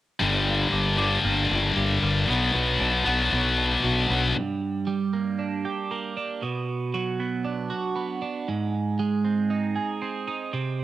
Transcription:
0.20 0.65 G1 medium
0.20 0.96 G2 medium
0.20 1.50 G2 medium
0.20 0.97 D3 medium
0.20 0.96 G3 medium
0.46 1.23 A#3 medium
0.72 1.16 G1 medium
0.72 1.49 D4 medium
0.97 2.28 G2 medium
0.97 2.27 D3 medium
0.97 2.26 G3 medium
0.97 2.28 G4 medium
1.24 1.46 G1 medium
1.24 2.01 A#3 medium
1.50 1.73 G1 medium
1.50 2.79 D4 medium
1.76 1.98 G1 medium
1.76 2.28 G3 medium
2.02 2.24 G1 medium
2.02 2.28 A#3 medium
2.27 2.51 B1 medium
2.27 3.04 B2 medium
2.27 3.58 B2 medium
2.27 3.05 F#3 medium
2.27 3.04 B3 medium
2.54 2.76 B1 medium
2.54 3.31 B3 medium
2.80 3.02 B1 medium
2.80 3.57 D4 medium
3.05 3.28 B1 medium
3.05 4.35 B2 medium
3.05 4.34 F#3 medium
3.05 4.34 B3 medium
3.05 4.36 F#4 medium
3.32 3.76 B1 medium
3.32 4.08 B3 medium
3.58 4.36 D4 medium
3.83 4.06 B1 medium
3.83 4.35 F#3 medium
4.09 4.32 B1 medium
4.09 4.35 B3 soft
4.35 5.65 G2 medium
4.87 6.16 G3 medium
5.13 5.90 A#3 medium
5.39 6.16 D4 medium
5.65 6.42 G4 medium
5.91 6.42 A#3 medium
6.17 6.42 D4 medium
6.43 7.71 B2 medium
6.94 8.23 F#3 medium
7.20 7.94 B3 medium
7.45 8.21 D4 medium
7.70 8.48 F#4 medium
7.96 8.48 B3 medium
8.22 8.48 D4 medium
8.48 9.77 G#2 medium
8.99 10.28 G#3 medium
9.24 10.01 C4 medium
9.50 10.26 D#4 medium
9.76 10.53 G#4 medium
10.02 10.53 C4 medium
10.28 10.53 D#4 medium
10.53 10.83 C3 medium

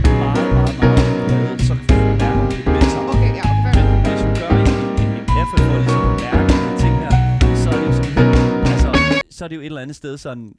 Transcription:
0.04 0.32 A#1 medium
0.04 0.24 F#3 medium
0.04 0.24 B3 medium
0.04 0.24 C#4 medium
0.04 0.24 D#4 medium
0.04 0.25 G#4 loud
0.04 kick loud
0.04 ride medium
0.34 0.64 F#3 medium
0.34 0.64 B3 medium
0.34 0.64 C#4 medium
0.34 0.65 D#4 medium
0.34 0.65 A#4 medium
0.34 ride medium
0.51 0.64 B1 medium
0.67 ride medium
0.82 1.09 B2 medium
0.82 1.50 F#3 loud
0.82 1.50 B3 medium
0.82 1.50 C#4 medium
0.82 1.50 D#4 loud
0.82 1.50 A#4 loud
0.97 kick medium
0.97 snare loud
0.97 ride medium
1.27 1.41 B2 medium
1.27 ride medium
1.59 1.72 B1 medium
1.59 ride medium
1.89 2.29 G#1 medium
1.89 2.09 G3 medium
1.89 2.09 A#3 medium
1.89 2.09 C4 medium
1.89 2.09 D#4 medium
1.89 2.09 G#4 loud
1.89 kick loud
1.89 ride medium
2.19 2.49 G3 medium
2.19 2.49 A#3 medium
2.19 2.49 C4 medium
2.19 2.49 D#4 medium
2.19 2.49 G4 medium
2.19 2.78 G#5 loud
2.19 ride medium
2.35 2.48 G1 medium
2.50 muted upright bass stroke soft
2.50 ride medium
2.66 2.93 D#2 medium
2.66 3.34 A#3 medium
2.66 3.34 C4 medium
2.66 3.34 D#4 medium
2.66 3.34 G4 medium
2.66 3.34 G#4 medium
2.81 3.38 A#5 medium
2.81 kick medium
2.81 snare loud
2.81 ride medium
3.12 3.26 G#1 medium
3.12 ride medium
3.43 3.70 G#1 medium
3.43 3.73 G#5 loud
3.43 ride medium
3.73 4.00 G1 medium
3.73 3.93 G3 medium
3.73 3.93 A#3 medium
3.73 3.93 C4 medium
3.73 3.93 D#4 medium
3.73 3.93 G#4 medium
3.73 4.04 G5 medium
3.73 kick loud
3.73 ride medium
4.04 4.33 G3 medium
4.04 4.33 A#3 medium
4.04 4.33 C4 medium
4.04 4.33 D#4 medium
4.04 4.34 G#4 medium
4.04 4.93 D#5 medium
4.04 ride medium
4.21 4.33 G#1 medium
4.35 ride medium
4.50 4.77 G#2 medium
4.50 5.18 G3 medium
4.50 5.18 A#3 medium
4.50 5.18 C4 medium
4.50 5.18 D#4 medium
4.50 5.18 G4 loud
4.65 kick medium
4.65 snare loud
4.65 ride medium
4.97 5.10 G#2 medium
4.97 ride medium
5.28 5.41 A#1 medium
5.28 5.85 B5 loud
5.28 ride medium
5.56 5.97 B1 loud
5.56 5.76 F#3 medium
5.56 5.76 B3 medium
5.56 5.76 C#4 medium
5.56 5.77 D#4 medium
5.56 5.77 A#4 medium
5.56 kick loud
5.56 ride loud
5.86 6.16 F#3 medium
5.86 6.16 B3 medium
5.86 6.16 C#4 medium
5.86 6.17 D#4 medium
5.86 6.17 A#4 medium
5.86 6.46 C#6 loud
5.86 ride medium
6.03 6.17 A#1 medium
6.18 muted upright bass stroke soft
6.18 ride medium
6.32 6.61 F#2 medium
6.32 7.01 F#3 medium
6.32 7.01 A#3 loud
6.32 7.01 B3 medium
6.32 7.01 C#4 medium
6.32 7.01 D#4 medium
6.49 6.80 B5 medium
6.49 kick medium
6.49 snare loud
6.49 ride medium
6.79 6.93 B1 loud
6.79 7.11 A#5 medium
6.79 ride medium
7.10 7.37 B1 loud
7.10 8.00 F#5 loud
7.10 ride medium
7.40 7.68 A#1 medium
7.40 7.60 F#3 medium
7.40 7.61 B3 medium
7.40 7.61 C#4 medium
7.40 7.61 D#4 medium
7.40 7.61 F#4 medium
7.40 kick loud
7.40 ride medium
7.70 8.00 F#3 medium
7.70 8.01 B3 medium
7.70 8.01 C#4 medium
7.70 8.01 D#4 medium
7.70 8.01 A#4 medium
7.70 ride medium
7.87 8.00 B1 medium
8.03 ride medium
8.16 8.44 B2 medium
8.16 8.86 F#3 loud
8.16 8.86 B3 loud
8.16 8.86 C#4 loud
8.16 8.86 D#4 loud
8.16 8.86 A#4 loud
8.33 kick medium
8.33 snare medium
8.62 8.77 B2 medium
8.62 snare medium
8.79 kick medium
8.94 9.08 D#2 medium
8.94 9.21 C#5 loud
8.94 snare loud
9.11 snare medium

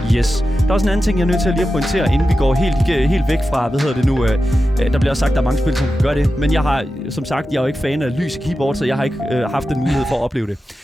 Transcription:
0.00 2.76 F3 medium
0.00 0.59 G#3 medium
0.00 2.76 G#3 medium
0.00 0.58 D#4 medium
0.00 2.76 D#4 medium
0.00 2.76 G#4 medium
0.00 0.79 D#5 medium
0.00 2.76 G5 medium
0.00 6.70 G5 medium
0.10 0.57 F1 loud
0.10 kick medium
0.10 closed hi-hat medium
0.23 cross-stick medium
0.34 1.82 G4 medium
0.34 closed hi-hat medium
0.59 2.02 F1 loud
0.59 1.56 D#4 medium
0.59 closed hi-hat medium
0.83 1.07 G#3 medium
0.83 closed hi-hat medium
1.08 2.56 G#3 medium
1.33 1.79 F5 medium
1.33 closed hi-hat medium
1.57 2.55 D#4 medium
1.57 cross-stick medium
1.57 open hi-hat medium
1.81 2.05 G5 medium
1.81 clap loud
1.81 closed hi-hat medium
2.06 2.30 C2 loud
2.06 2.30 G#5 medium
2.06 kick loud
2.06 closed hi-hat medium
2.20 cross-stick medium
2.30 2.78 F1 loud
2.30 2.80 G4 medium
2.30 2.54 G5 medium
2.30 kick medium
2.30 closed hi-hat medium
2.55 2.80 D#4 medium
2.55 2.79 F5 medium
2.55 closed hi-hat medium
2.80 3.51 G#1 loud
2.80 6.70 G#3 medium
2.80 3.04 A#3 medium
2.80 6.70 C4 medium
2.80 6.70 G4 medium
2.80 6.70 A#4 medium
2.80 kick loud
2.80 closed hi-hat medium
3.05 4.53 A#3 medium
3.29 4.73 D#5 medium
3.29 closed hi-hat medium
3.54 4.52 C4 loud
3.54 closed hi-hat medium
3.79 clap loud
3.79 closed hi-hat medium
4.03 4.50 G#1 loud
4.03 kick medium
4.03 closed hi-hat medium
4.17 cross-stick medium
4.27 5.75 G4 medium
4.27 closed hi-hat medium
4.52 4.91 G#1 loud
4.52 5.50 C4 medium
4.52 closed hi-hat medium
4.77 5.00 A#3 medium
4.77 closed hi-hat medium
4.89 5.01 D#2 loud
5.01 5.77 G#1 loud
5.01 6.49 A#3 medium
5.01 kick loud
5.26 6.21 C5 medium
5.26 closed hi-hat medium
5.51 6.48 C4 loud
5.51 open hi-hat medium
5.75 5.99 D#2 loud
5.75 clap loud
5.75 closed hi-hat medium
6.00 6.24 G#1 loud
6.00 kick loud
6.00 closed hi-hat medium
6.13 cross-stick medium
6.24 6.72 G#1 loud
6.24 6.74 G4 loud
6.24 kick loud
6.24 closed hi-hat medium
6.49 6.74 C4 medium
6.49 closed hi-hat medium
6.74 10.12 F2 medium
6.74 10.12 D#3 medium
6.74 10.12 G#3 medium
6.74 6.97 G#3 medium
6.74 10.12 G#3 medium
6.74 10.12 G4 medium
6.74 10.12 D#5 medium
6.74 10.12 F5 medium
6.99 8.46 G#3 medium
7.22 8.66 D#5 medium
7.47 8.44 D#4 medium
8.21 9.69 G4 medium
8.46 9.43 D#4 medium
8.70 8.94 G#3 medium
8.95 10.12 G#3 medium
9.19 9.66 F5 medium
9.44 10.12 D#4 medium
9.68 9.92 G5 medium
9.94 10.12 G#5 medium

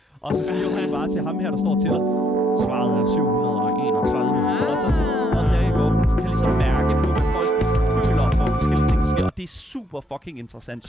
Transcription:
0.30 4.85 G3 medium
0.30 1.85 A3 medium
0.30 1.86 B3 medium
0.30 1.87 D4 medium
0.30 4.85 A4 medium
0.30 4.86 F#5 medium
0.30 4.85 B5 medium
0.30 shaker soft
0.34 1.88 F#4 medium
0.48 shaker soft
0.61 shaker medium
0.76 shaker soft
0.90 shaker soft
1.05 shaker soft
1.18 shaker medium
1.34 shaker soft
1.47 shaker soft
1.62 shaker soft
1.75 shaker medium
1.87 2.56 A3 medium
1.87 2.57 B3 medium
1.87 2.58 D4 medium
1.87 shaker soft
1.92 2.59 F#4 medium
2.04 shaker soft
2.19 shaker soft
2.33 shaker medium
2.48 shaker soft
2.59 4.00 A3 medium
2.59 4.00 B3 medium
2.59 4.01 D4 medium
2.59 shaker soft
2.63 4.02 G4 loud
2.77 shaker soft
2.90 shaker medium
3.05 shaker soft
3.19 shaker soft
3.34 shaker soft
3.47 shaker medium
3.62 shaker soft
3.76 shaker soft
3.91 shaker soft
4.02 4.57 A3 medium
4.02 4.57 B3 medium
4.02 4.58 D4 medium
4.02 4.58 F#4 medium
4.02 shaker medium
4.20 shaker soft
4.33 shaker soft
4.48 shaker soft
4.60 4.76 A3 medium
4.60 4.76 B3 medium
4.60 4.77 D4 medium
4.60 4.77 A4 medium
4.60 shaker medium
4.76 shaker soft
4.86 5.01 D2 medium
4.86 6.42 A3 medium
4.86 6.43 C4 medium
4.86 6.44 E4 medium
4.86 9.29 C5 medium
4.86 9.29 F#5 medium
4.86 9.29 D6 medium
4.86 kick loud
4.86 shaker soft
4.91 6.44 F#4 medium
5.05 shaker soft
5.18 shaker medium
5.32 5.70 A1 medium
5.32 high bongo medium
5.32 shaker soft
5.46 kick loud
5.46 shaker soft
5.62 shaker soft
5.75 6.75 A1 medium
5.75 high bongo medium
5.75 shaker medium
5.90 shaker soft
6.04 kick loud
6.04 shaker soft
6.18 high bongo medium
6.18 shaker soft
6.32 shaker medium
6.44 7.13 A3 medium
6.44 7.14 C4 medium
6.44 7.15 E4 medium
6.44 shaker soft
6.49 7.16 F#4 medium
6.60 kick medium
6.60 high bongo medium
6.60 shaker soft
6.75 7.12 D2 medium
6.75 shaker soft
6.89 shaker medium
7.04 high bongo medium
7.04 shaker soft
7.15 7.29 D2 medium
7.15 8.56 A3 medium
7.15 8.57 C4 medium
7.15 8.58 E4 medium
7.15 kick loud
7.15 shaker soft
7.20 8.59 A4 loud
7.33 shaker soft
7.46 shaker medium
7.61 7.98 A1 medium
7.61 high bongo medium
7.61 shaker soft
7.75 kick loud
7.75 shaker soft
7.90 shaker soft
8.03 8.31 A1 medium
8.03 shaker medium
8.19 shaker soft
8.32 8.54 A1 medium
8.32 kick medium
8.32 shaker soft
8.47 high bongo medium
8.47 shaker soft
8.61 9.13 D2 medium
8.61 shaker medium
8.76 shaker soft
8.88 kick medium
8.88 high bongo medium
8.88 shaker soft
9.05 shaker soft
9.18 9.29 F#2 medium
9.18 shaker medium

